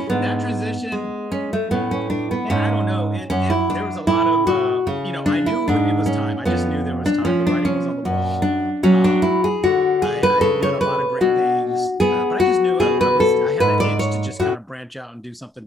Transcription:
0.10 G#2 B3 D4
0.92 G#3
1.32 C#4
1.53 A3
1.71 A2 B3 C#4
1.91 C#4
2.10 D4
2.31 B3
2.50 G#2 C#4
3.30 F#2 C#4
3.50 E4
3.70 D4
4.07 A2 E4
4.47 F#4
4.87 C#3 C#4
5.26 D4
5.46 E4
5.68 G#2 D4
6.06 C#4
6.45 F2 B3 C#4
7.06 D4
7.25 F3 C#4
7.47 D4
7.65 C#4
8.05 F#2 C#4
8.42 D4
8.83 F#3 C#4
9.04 D4
9.22 E4
9.44 G#4
9.64 D3 D4 F#4
10.02 G#4
10.23 B4
10.41 C#3 A4
10.63 C#5
10.81 B4
11.21 B2 D4 F#4
12.00 B3 G#4
12.40 F#4
12.80 B2 C#4 G#4
13.01 B4
13.20 A4
13.60 G#2 B4
13.80 D5
13.99 C#5
14.39 A2 C#4 F#4

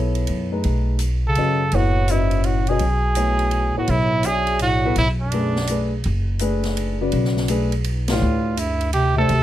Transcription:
Already playing: B1 B3 E4 A4 C#5
0.15 ride
0.27 F#2, ride
0.52 A3 D#4 G#4 B4
0.64 B1, ride
0.99 hi-hat pedal, ride
1.26 C#3 A4
1.35 F#2 C#4 F#4 B4 D#5, ride
1.72 F#1 A2 B3 E4 F#4 A4 C#5, ride
2.08 G#2 C#4 E4 F#4 B4 D#5, hi-hat pedal, ride
2.31 ride
2.44 A2 F#4, ride
2.67 B2 C#4 F#4 G#4 B4 D#5, ride
2.79 B1, ride
3.15 A3 B3 E4 C#5, hi-hat pedal, ride
3.39 ride
3.51 ride
3.76 A2 B3 E4 F#4 A4 C#5, muted upright bass stroke
3.87 B1 A2 E4, ride
4.23 B2 D4 G#4 C#5, hi-hat pedal, ride
4.27 E5
4.47 ride
4.59 A2 F#4, ride
4.85 B3 E4 A4 B4
4.96 B1 A2 E4, ride
5.21 F#2 D4
5.32 A3 D4 G#4 B4, ride
5.56 snare
5.67 A3 D4 G#4 B4, hi-hat pedal, ride
6.04 F#1, ride
6.39 A3 D4 G#4 B4, hi-hat pedal, ride
6.63 snare, ride
6.77 ride
7.01 C#3 F#4 B4 D5
7.12 B1, ride
7.25 snare
7.37 snare
7.48 A3 D4 G#4 B4, hi-hat pedal, ride
7.72 ride
7.84 ride
8.08 A2 A3 D4 F4 G4 B4, snare, ride
8.22 D2
8.57 G2 E4, hi-hat pedal, ride
8.81 ride
8.93 C3 G4, ride
9.16 C3 A3 D4 G4 A4 C5
9.29 D2, ride

